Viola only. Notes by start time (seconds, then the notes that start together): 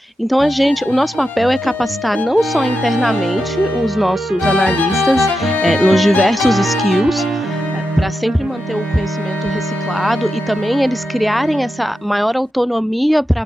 0.65 D#4
1.15 D#4
1.65 D#4
2.14 D#4
2.39 D#4
2.89 D4
3.39 G4
3.91 G4
4.16 A#4
4.29 G#4
4.41 A#3
4.67 A#3
4.92 A#3
5.16 A#3
5.42 A#3
5.66 A#3
5.90 C4
6.15 C4
6.40 D#4
6.92 D4
7.45 G3
7.99 G3
8.26 A#3
8.40 G#3
8.54 G3